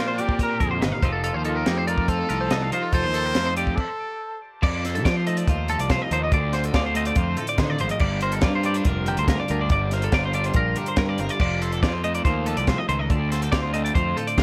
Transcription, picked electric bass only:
0, 0, Header, 1, 2, 480
1, 0, Start_track
1, 0, Tempo, 423729
1, 1409, Time_signature, 4, 2, 24, 8
1, 16336, End_track
2, 0, Start_track
2, 0, Title_t, "Picked electric bass"
2, 0, Program_c, 0, 34
2, 0, Note_on_c, 0, 46, 84
2, 600, Note_off_c, 0, 46, 0
2, 689, Note_on_c, 0, 41, 79
2, 897, Note_off_c, 0, 41, 0
2, 930, Note_on_c, 0, 31, 83
2, 1034, Note_off_c, 0, 31, 0
2, 1159, Note_on_c, 0, 29, 90
2, 1476, Note_off_c, 0, 29, 0
2, 1522, Note_on_c, 0, 39, 67
2, 1838, Note_off_c, 0, 39, 0
2, 1890, Note_on_c, 0, 41, 86
2, 2515, Note_off_c, 0, 41, 0
2, 2610, Note_on_c, 0, 36, 89
2, 2818, Note_off_c, 0, 36, 0
2, 2842, Note_on_c, 0, 36, 94
2, 3054, Note_off_c, 0, 36, 0
2, 3318, Note_on_c, 0, 29, 85
2, 3427, Note_off_c, 0, 29, 0
2, 3447, Note_on_c, 0, 39, 76
2, 3760, Note_off_c, 0, 39, 0
2, 3809, Note_on_c, 0, 41, 89
2, 4225, Note_off_c, 0, 41, 0
2, 5245, Note_on_c, 0, 41, 87
2, 5726, Note_off_c, 0, 41, 0
2, 5726, Note_on_c, 0, 53, 90
2, 6141, Note_off_c, 0, 53, 0
2, 6203, Note_on_c, 0, 39, 105
2, 6515, Note_off_c, 0, 39, 0
2, 6560, Note_on_c, 0, 36, 84
2, 6769, Note_off_c, 0, 36, 0
2, 6923, Note_on_c, 0, 39, 90
2, 7130, Note_off_c, 0, 39, 0
2, 7159, Note_on_c, 0, 38, 96
2, 7575, Note_off_c, 0, 38, 0
2, 7636, Note_on_c, 0, 38, 99
2, 8052, Note_off_c, 0, 38, 0
2, 8114, Note_on_c, 0, 41, 104
2, 8323, Note_off_c, 0, 41, 0
2, 8589, Note_on_c, 0, 50, 97
2, 8800, Note_off_c, 0, 50, 0
2, 8844, Note_on_c, 0, 32, 78
2, 8944, Note_off_c, 0, 32, 0
2, 9068, Note_on_c, 0, 31, 86
2, 9547, Note_on_c, 0, 43, 86
2, 9564, Note_off_c, 0, 31, 0
2, 9966, Note_off_c, 0, 43, 0
2, 10030, Note_on_c, 0, 29, 90
2, 10344, Note_off_c, 0, 29, 0
2, 10399, Note_on_c, 0, 38, 89
2, 10605, Note_off_c, 0, 38, 0
2, 10763, Note_on_c, 0, 38, 91
2, 10968, Note_off_c, 0, 38, 0
2, 10991, Note_on_c, 0, 31, 97
2, 11409, Note_off_c, 0, 31, 0
2, 11467, Note_on_c, 0, 31, 104
2, 11887, Note_off_c, 0, 31, 0
2, 11946, Note_on_c, 0, 34, 97
2, 12159, Note_off_c, 0, 34, 0
2, 12430, Note_on_c, 0, 43, 103
2, 12641, Note_off_c, 0, 43, 0
2, 12677, Note_on_c, 0, 31, 75
2, 12781, Note_off_c, 0, 31, 0
2, 12916, Note_on_c, 0, 29, 88
2, 13398, Note_on_c, 0, 41, 94
2, 13415, Note_off_c, 0, 29, 0
2, 13815, Note_off_c, 0, 41, 0
2, 13877, Note_on_c, 0, 39, 85
2, 14191, Note_off_c, 0, 39, 0
2, 14237, Note_on_c, 0, 36, 84
2, 14447, Note_off_c, 0, 36, 0
2, 14600, Note_on_c, 0, 37, 93
2, 14809, Note_off_c, 0, 37, 0
2, 14843, Note_on_c, 0, 38, 94
2, 15259, Note_off_c, 0, 38, 0
2, 15323, Note_on_c, 0, 38, 98
2, 15740, Note_off_c, 0, 38, 0
2, 15806, Note_on_c, 0, 41, 98
2, 16013, Note_off_c, 0, 41, 0
2, 16285, Note_on_c, 0, 50, 89
2, 16336, Note_off_c, 0, 50, 0
2, 16336, End_track
0, 0, End_of_file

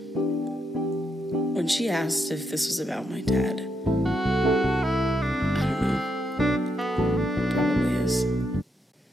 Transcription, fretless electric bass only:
0, 0, Header, 1, 2, 480
1, 0, Start_track
1, 0, Tempo, 779221
1, 97, Time_signature, 4, 2, 24, 8
1, 5314, End_track
2, 0, Start_track
2, 0, Title_t, "Fretless electric bass"
2, 0, Program_c, 0, 35
2, 2016, Note_on_c, 0, 36, 93
2, 2097, Note_off_c, 0, 36, 0
2, 2379, Note_on_c, 0, 33, 97
2, 2533, Note_off_c, 0, 33, 0
2, 2619, Note_on_c, 0, 36, 100
2, 2773, Note_off_c, 0, 36, 0
2, 2858, Note_on_c, 0, 36, 103
2, 3270, Note_off_c, 0, 36, 0
2, 3338, Note_on_c, 0, 31, 89
2, 3493, Note_off_c, 0, 31, 0
2, 3578, Note_on_c, 0, 36, 84
2, 3655, Note_off_c, 0, 36, 0
2, 3935, Note_on_c, 0, 35, 94
2, 4017, Note_off_c, 0, 35, 0
2, 4300, Note_on_c, 0, 33, 100
2, 4453, Note_off_c, 0, 33, 0
2, 4540, Note_on_c, 0, 35, 100
2, 4694, Note_off_c, 0, 35, 0
2, 4781, Note_on_c, 0, 35, 103
2, 5191, Note_off_c, 0, 35, 0
2, 5262, Note_on_c, 0, 30, 90
2, 5314, Note_off_c, 0, 30, 0
2, 5314, End_track
0, 0, End_of_file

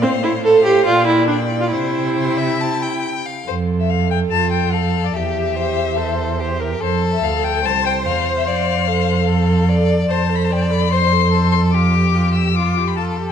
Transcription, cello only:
0, 0, Header, 1, 2, 480
1, 0, Start_track
1, 0, Tempo, 426439
1, 33, Time_signature, 4, 2, 24, 8
1, 5793, Tempo, 414938
1, 9633, Tempo, 409836
1, 15313, End_track
2, 0, Start_track
2, 0, Title_t, "Cello"
2, 0, Program_c, 0, 42
2, 32, Note_on_c, 0, 45, 62
2, 976, Note_off_c, 0, 45, 0
2, 988, Note_on_c, 0, 46, 60
2, 1944, Note_on_c, 0, 48, 61
2, 1961, Note_off_c, 0, 46, 0
2, 3670, Note_off_c, 0, 48, 0
2, 3908, Note_on_c, 0, 41, 59
2, 4808, Note_off_c, 0, 41, 0
2, 4857, Note_on_c, 0, 41, 54
2, 5777, Note_off_c, 0, 41, 0
2, 5797, Note_on_c, 0, 40, 56
2, 7677, Note_off_c, 0, 40, 0
2, 7712, Note_on_c, 0, 41, 58
2, 8183, Note_off_c, 0, 41, 0
2, 8192, Note_on_c, 0, 38, 54
2, 8673, Note_on_c, 0, 36, 60
2, 8691, Note_off_c, 0, 38, 0
2, 9153, Note_on_c, 0, 40, 52
2, 9171, Note_off_c, 0, 36, 0
2, 9631, Note_on_c, 0, 41, 60
2, 9648, Note_off_c, 0, 40, 0
2, 11527, Note_off_c, 0, 41, 0
2, 11534, Note_on_c, 0, 41, 66
2, 15313, Note_off_c, 0, 41, 0
2, 15313, End_track
0, 0, End_of_file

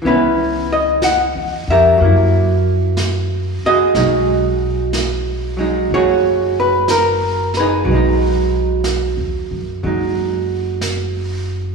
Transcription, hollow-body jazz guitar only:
0, 0, Header, 1, 2, 480
1, 0, Start_track
1, 0, Key_signature, 5, "major"
1, 0, Tempo, 980392
1, 19, Time_signature, 4, 2, 24, 8
1, 5749, End_track
2, 0, Start_track
2, 0, Title_t, "Hollow-body jazz guitar"
2, 0, Program_c, 0, 26
2, 9, Note_on_c, 0, 52, 44
2, 25, Note_on_c, 0, 59, 47
2, 30, Note_on_c, 0, 64, 54
2, 33, Note_on_c, 0, 61, 55
2, 36, Note_on_c, 0, 71, 67
2, 353, Note_off_c, 0, 71, 0
2, 355, Note_on_c, 0, 75, 78
2, 494, Note_off_c, 0, 75, 0
2, 510, Note_on_c, 0, 78, 82
2, 833, Note_off_c, 0, 78, 0
2, 835, Note_on_c, 0, 76, 83
2, 836, Note_off_c, 0, 59, 0
2, 838, Note_on_c, 0, 67, 52
2, 841, Note_on_c, 0, 70, 51
2, 962, Note_off_c, 0, 64, 0
2, 964, Note_off_c, 0, 52, 0
2, 964, Note_off_c, 0, 61, 0
2, 966, Note_on_c, 0, 54, 38
2, 985, Note_off_c, 0, 67, 0
2, 987, Note_on_c, 0, 58, 42
2, 999, Note_off_c, 0, 70, 0
2, 1001, Note_on_c, 0, 64, 42
2, 1287, Note_off_c, 0, 76, 0
2, 1793, Note_on_c, 0, 75, 90
2, 1794, Note_off_c, 0, 58, 0
2, 1796, Note_on_c, 0, 66, 62
2, 1797, Note_off_c, 0, 64, 0
2, 1799, Note_on_c, 0, 68, 54
2, 1926, Note_off_c, 0, 54, 0
2, 1932, Note_on_c, 0, 54, 45
2, 1937, Note_off_c, 0, 66, 0
2, 1939, Note_on_c, 0, 56, 52
2, 1940, Note_off_c, 0, 68, 0
2, 1942, Note_on_c, 0, 63, 49
2, 2721, Note_off_c, 0, 54, 0
2, 2721, Note_off_c, 0, 75, 0
2, 2727, Note_on_c, 0, 54, 41
2, 2729, Note_off_c, 0, 56, 0
2, 2735, Note_on_c, 0, 56, 43
2, 2737, Note_off_c, 0, 63, 0
2, 2743, Note_on_c, 0, 63, 45
2, 2906, Note_off_c, 0, 63, 0
2, 2908, Note_off_c, 0, 56, 0
2, 2908, Note_on_c, 0, 68, 60
2, 2908, Note_on_c, 0, 73, 80
2, 2910, Note_on_c, 0, 66, 59
2, 3228, Note_off_c, 0, 73, 0
2, 3230, Note_on_c, 0, 71, 82
2, 3367, Note_off_c, 0, 71, 0
2, 3380, Note_on_c, 0, 70, 73
2, 3705, Note_off_c, 0, 70, 0
2, 3707, Note_on_c, 0, 71, 76
2, 3713, Note_off_c, 0, 68, 0
2, 3719, Note_on_c, 0, 68, 57
2, 3720, Note_off_c, 0, 66, 0
2, 3722, Note_on_c, 0, 63, 55
2, 3836, Note_off_c, 0, 54, 0
2, 3842, Note_on_c, 0, 54, 50
2, 3872, Note_off_c, 0, 63, 0
2, 3874, Note_on_c, 0, 56, 48
2, 3890, Note_off_c, 0, 68, 0
2, 3892, Note_on_c, 0, 63, 53
2, 4808, Note_off_c, 0, 54, 0
2, 4813, Note_off_c, 0, 56, 0
2, 4814, Note_on_c, 0, 54, 34
2, 4819, Note_on_c, 0, 56, 35
2, 4824, Note_off_c, 0, 63, 0
2, 4829, Note_on_c, 0, 63, 34
2, 5284, Note_off_c, 0, 71, 0
2, 5749, Note_off_c, 0, 54, 0
2, 5749, Note_off_c, 0, 56, 0
2, 5749, Note_off_c, 0, 63, 0
2, 5749, End_track
0, 0, End_of_file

